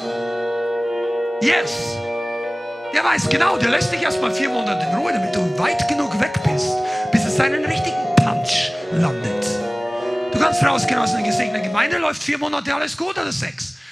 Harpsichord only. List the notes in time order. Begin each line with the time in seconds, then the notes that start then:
Already playing: A#3
0.00 A#2 D#4 F#4
1.59 A#3 D4 F4
1.63 A#2
3.20 A#3 F#4
3.25 D#3
3.65 F3
4.05 F#3
4.45 D#3
4.81 A#3 C#4 F4
4.85 C#3
5.25 B2
5.65 A#2
6.05 C#3
6.40 B3 D#4 G#4
6.44 B2
6.84 G#2
7.24 F#2
7.63 F2
8.02 D#2
8.42 F2
8.81 F#2
9.21 G#2
9.58 A#2 F4 A#4
10.00 B2
10.40 D#3
10.79 D3
11.15 G#3 D#4 G#4
11.19 B2
11.59 C#3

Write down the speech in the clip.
Yes. Der weiß genau, der lässt dich erstmal vier Monate in Ruhe, damit du weit genug weg bist, bis es seinen richtigen Punch landet. Du kannst rausgehen aus einer gesegneten Gemeinde, läuft vier Monate alles gut oder sechs.